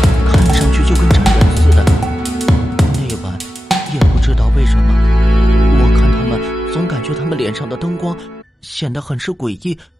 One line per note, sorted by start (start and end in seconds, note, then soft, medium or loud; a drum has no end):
0.00 0.58 B1 loud
0.00 1.87 D#3 medium
0.00 1.87 A3 medium
0.00 0.40 C#4 medium
0.00 1.87 F#4 medium
0.00 1.87 A4 medium
0.00 kick loud
0.00 closed hi-hat medium
0.09 closed hi-hat soft
0.14 closed hi-hat soft
0.34 kick loud
0.34 closed hi-hat soft
0.38 closed hi-hat soft
0.42 closed hi-hat soft
0.46 1.87 B3 medium
0.46 closed hi-hat medium
0.50 closed hi-hat medium
0.50 high bongo soft
0.53 closed hi-hat medium
0.57 closed hi-hat medium
0.61 1.19 B1 medium
0.61 closed hi-hat medium
0.95 closed hi-hat medium
1.11 kick loud
1.11 closed hi-hat soft
1.26 1.48 A1 medium
1.26 snare loud
1.26 closed hi-hat medium
1.26 high bongo medium
1.41 kick loud
1.41 closed hi-hat soft
1.57 1.79 D#2 loud
1.57 closed hi-hat medium
1.72 closed hi-hat soft
1.87 kick loud
1.87 closed hi-hat medium
2.03 closed hi-hat soft
2.03 high bongo soft
2.25 closed hi-hat medium
2.41 closed hi-hat medium
2.48 kick loud
2.79 kick loud
2.79 closed hi-hat medium
2.94 closed hi-hat soft
3.10 closed hi-hat medium
3.40 closed hi-hat medium
3.56 closed hi-hat soft
3.71 snare loud
3.71 closed hi-hat medium
3.71 high bongo medium
3.86 closed hi-hat soft
4.01 6.12 A1 medium
4.01 7.53 E3 medium
4.01 kick loud
4.11 7.53 A3 medium
4.50 7.53 C#4 medium
4.59 7.53 F#4 medium
4.69 7.53 A4 medium